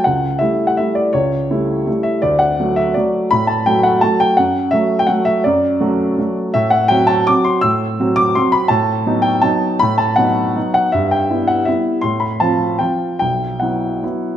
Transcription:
X:1
M:3/4
L:1/16
Q:1/4=164
K:D
V:1 name="Upright piano"
f4 e3 f e2 d2 | c8- c2 e2 | d2 f4 e2 d4 | b2 a2 g2 f2 a2 g2 |
f4 e3 g f2 e2 | d8- d2 z2 | [K:Bphr] e2 f2 g2 a2 d'2 c'2 | e'6 d'2 c'2 b2 |
a6 g2 a4 | b2 a2 f6 f2 | e2 g4 f2 e4 | c'2 b2 a4 g4 |
g4 f8 |]
V:2 name="Upright piano"
C,,4 [G,A,E]4 [G,A,E]4 | C,,4 [G,A,E]4 [G,A,E]4 | D,,4 [F,A,F]4 [F,A,F]4 | A,,4 [F,A,F]4 [F,A,F]4 |
F,,4 [F,A,F]4 [F,A,F]4 | F,,4 [F,A,F]4 [F,A,F]4 | [K:Bphr] A,,4 [F,CF]4 [F,CF]4 | A,,4 [F,CF]4 [F,CF]4 |
A,,4 [F,B,^D]4 [F,B,D]4 | A,,4 [F,B,^D]4 [F,B,D]4 | G,,4 [G,B,E]4 [G,B,E]4 | A,,4 [=F,C=F]4 [F,CF]4 |
B,,,4 [F,B,E]4 [F,B,E]4 |]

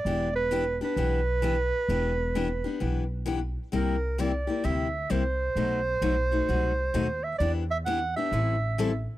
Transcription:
X:1
M:4/4
L:1/8
Q:"Swing" 1/4=131
K:Em
V:1 name="Clarinet"
d B2 B4- B- | B6 z2 | _B2 d2 e2 c2- | c6- c e |
d e f e4 z |]
V:2 name="Steel-string acoustic guitar"
[E,B,DG] z [E,B,DG] [B,DG] [E,B,DG] z [E,B,DG] z | [E,B,DG] z [E,B,DG] [B,DG] [E,B,DG] z [E,B,DG] z | [C,G,_B,EG] z [C,G,B,EG] [B,EG] [C,G,B,EG] z [C,G,B,EG] z | [B,,F,A,^DF] z [B,,F,A,DF] [A,DF] [B,,F,A,DF] z [B,,F,A,DF] z |
[E,B,DG] z [E,B,DG] [B,DG] [E,G,CEA] z [E,G,CEA] z |]
V:3 name="Upright bass" clef=bass
E,,,4 B,,,4 | E,,,4 B,,,4 | C,,4 D,,2 C,,2 | B,,,2 B,,,2 C,,2 ^D,,2 |
E,,4 A,,,4 |]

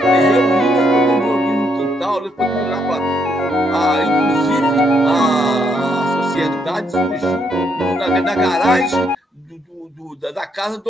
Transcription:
X:1
M:2/4
L:1/16
Q:1/4=105
K:F#
V:1 name="Flute"
f d e f g e f g | a4 z4 | f d e f a2 g e | f e f g f g a b |
a f g a c'2 b g | a6 z2 | f d e f a2 g e | f e f g f g a g |]
V:2 name="Oboe"
c4 B4 | c6 z2 | F4 c4 | A8 |
A4 G4 | A4 G2 z2 | A2 A2 B2 B2 | A2 A2 A2 A2 |]
V:3 name="Clarinet"
F4 E4 | F4 G2 F2 | A,4 C4 | D4 C4 |
C4 B,4 | A,4 C2 z2 | C2 C2 C2 C2 | C2 C2 C2 C2 |]
V:4 name="French horn" clef=bass
C4 C4 | C6 z2 | C,8 | F,4 D,4 |
C,4 G,4 | F,4 D,2 E,2 | F,2 F,2 E,2 E,2 | F,2 F,2 F,2 F,2 |]
V:5 name="Bassoon" clef=bass
A,,4 B,,4 | A,,6 z2 | F,,4 F,,4 | F,,4 G,,4 |
A,,4 B,,4 | C,4 C,2 z2 | F,,2 F,,2 F,,2 F,,2 | F,,2 F,,2 F,,2 F,,2 |]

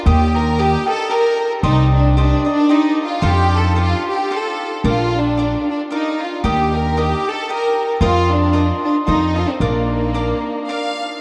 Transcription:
X:1
M:3/4
L:1/16
Q:"Swing" 1/4=113
K:Bb
V:1 name="Cavaquinho"
[GBeg]4 [GBeg]2 [Beg]2 [GBeg]4 | [Gcde]4 [Gcde]2 [cde]2 [Gcde]4 | [FAcf]4 [FAcf]4 [FAcf]4 | [DBdf]4 [DBdf]4 [DBdf]4 |
[GBeg]4 [GBeg]4 [GBeg]4 | [FBce]4 [FBce]4 [FAce]2 [Ace]2 | [DBdf]4 [DBdf]4 [DBdf]4 |]
V:2 name="Violin section"
G2 B2 G2 A2 B3 z | E2 D2 D2 D2 E2 F2 | G2 A2 F2 G2 A3 z | F2 D4 D2 E2 F2 |
G2 B2 G2 A2 B3 z | F2 D4 D2 E2 F C | B,8 f4 |]
V:3 name="Upright bass" clef=bass
E,,8 z4 | C,,8 z4 | F,,8 z4 | B,,,8 z4 |
E,,8 z4 | F,,8 F,,4 | B,,,8 z4 |]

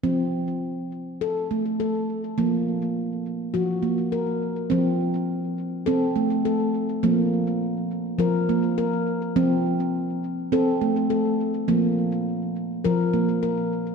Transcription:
X:1
M:4/4
L:1/8
Q:"Swing 16ths" 1/4=103
K:F
V:1 name="Handpan"
C2 z2 A A, A2 | B,2 z2 _G B, B2 | C2 z2 A A, A2 | B,2 z2 B B, B2 |
C2 z2 A A, A2 | B,2 z2 B B, B2 |]
V:2 name="Handpan" clef=bass
F,8 | F,4 F,4 | F,4 C4 | F,4 F,4 |
F,4 C4 | F,4 F,4 |]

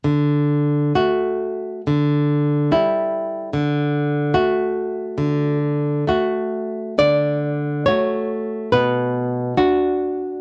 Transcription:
X:1
M:2/4
L:1/8
Q:1/4=69
K:D
V:1 name="Nylon-string guitar"
D,2 [A,F]2 | D,2 [G,E]2 | D,2 [A,F]2 | D,2 [A,F]2 |
[D,d]2 [A,Fc]2 | [B,,B]2 [DF]2 |]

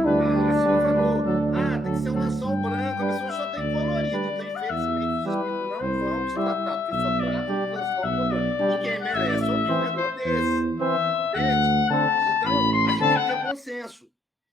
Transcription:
X:1
M:4/4
L:1/16
Q:1/4=108
K:G
V:1 name="Trumpet"
B2 B2 B2 B2 A2 A2 A2 A2 | g6 e2 d6 d f | e4 B4 c4 e4 | e2 d4 f2 e2 d4 d f |
e d e4 c2 c3 z e4 | f4 a4 b2 c' b a f g f |]
V:2 name="Trumpet"
D12 z4 | z4 B4 z4 B4 | z4 G4 z4 G4 | z4 G4 z4 G4 |
z4 c4 z4 c4 | z4 A4 z4 A4 |]
V:3 name="French horn"
D12 z4 | z4 D4 z4 D4 | z4 E4 z4 E4 | z4 D4 z4 D4 |
z4 C4 z4 C4 | z4 C4 z4 C4 |]
V:4 name="Trombone" clef=bass
G,2 G,2 G,2 G,2 F,2 F,2 F,2 F,2 | z4 G,4 z4 G,4 | z4 G,4 z4 G,4 | z4 G,4 z4 G,4 |
z4 E,4 z4 E,4 | z4 D,4 z4 D,4 |]
V:5 name="Tuba" clef=bass
D,,4 D,,4 D,,4 D,,4 | G,,4 z4 D,,4 z4 | E,,4 z4 C,,4 z4 | B,,,4 z4 B,,,4 z4 |
A,,,4 z4 E,,4 z4 | D,,4 z4 A,,,4 z4 |]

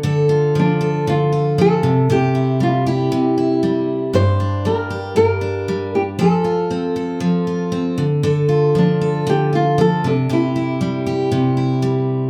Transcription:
X:1
M:4/4
L:1/8
Q:1/4=117
K:Dm
V:1 name="Nylon-string guitar"
z2 D2 F2 A2 | G2 F E4 z | c2 B2 B3 G | A4 z4 |
z2 D2 G F A D | E6 z2 |]
V:2 name="Steel-string acoustic guitar"
[D,A] F F, A D, F F, C, | [C,G] E G, G C, E G,2 | [G,,G] D G, G G,, D G,2 | [F,A] F C A F, F C D, |
[D,A] F F, A D, F F, C, | [C,G] E G, G C, E G,2 |]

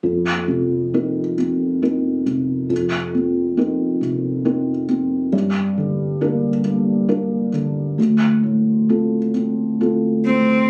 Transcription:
X:1
M:3/4
L:1/8
Q:1/4=68
K:Fmix
V:1 name="Cello"
z6 | z6 | z6 | z4 z C |]
V:2 name="Felt piano"
F,, C, [CEB] C [CEB] C, | F,, C [CEB] C, [CEB] C | G,, D, [B,DB] B, [B,DB] D, | D,, A,, [CFA] C [CFA] A,, |]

